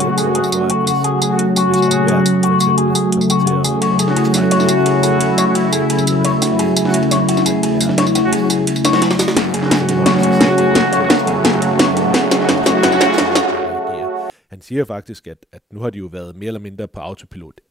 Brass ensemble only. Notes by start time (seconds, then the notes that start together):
0.09 F#3 C#4 F#4
1.30 F#3 C#4 F#4
1.48 F#3 C#4 F#4
2.86 F#3 C#4 F#4
4.08 F#3 C#4 F#4
4.25 F#3 C#4 F#4
5.47 F#3 C#4 F#4
5.64 F#3 C#4 F#4
6.85 F#3 C#4 F#4
8.24 F#3 C#4 F#4
8.41 F#3 C#4 F#4
8.93 F#3 C#4 F#4
9.63 F#3 C#4 F#4
9.80 F#3 C#4 F#4
11.01 F#3 C#4 F#4
11.19 F#3 C#4 F#4
12.40 F#3 C#4 F#4
12.57 F#3 C#4 F#4